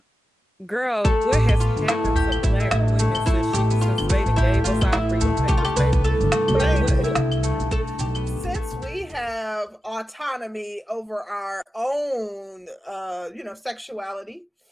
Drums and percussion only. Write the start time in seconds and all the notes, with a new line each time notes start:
1.05 kick, shaker
1.21 shaker
1.33 shaker
1.49 kick, claves, shaker
1.61 shaker
1.77 shaker
1.88 snare, shaker
2.05 shaker
2.15 udu, shaker
2.32 claves, shaker
2.44 kick, shaker
2.60 shaker
2.71 snare, shaker
2.88 shaker
2.99 shaker
3.15 claves, shaker
3.27 kick, shaker
3.43 shaker
3.55 shaker
3.71 shaker
3.82 shaker
3.98 claves, shaker
4.10 kick, shaker
4.26 shaker
4.38 kick, shaker
4.54 udu, shaker
4.65 shaker
4.81 kick, claves, shaker
4.93 snare, shaker
5.09 shaker
5.21 udu, shaker
5.37 shaker
5.49 kick, shaker
5.65 claves, shaker
5.77 shaker
5.93 kick, shaker
6.04 shaker
6.21 shaker
6.32 snare, shaker
6.48 claves, shaker
6.60 udu, shaker
6.76 shaker
6.88 kick, shaker
7.04 shaker
7.15 snare, shaker
7.32 claves, shaker
7.44 shaker
7.60 shaker
7.71 kick, shaker
7.88 shaker
7.99 shaker
8.15 claves, shaker
8.27 shaker
8.43 shaker
8.55 kick, shaker
8.71 shaker
8.82 kick, shaker
8.98 udu, claves, shaker
9.10 shaker
9.26 kick, shaker
9.37 snare, shaker
9.54 shaker
9.66 udu, shaker
9.82 claves, shaker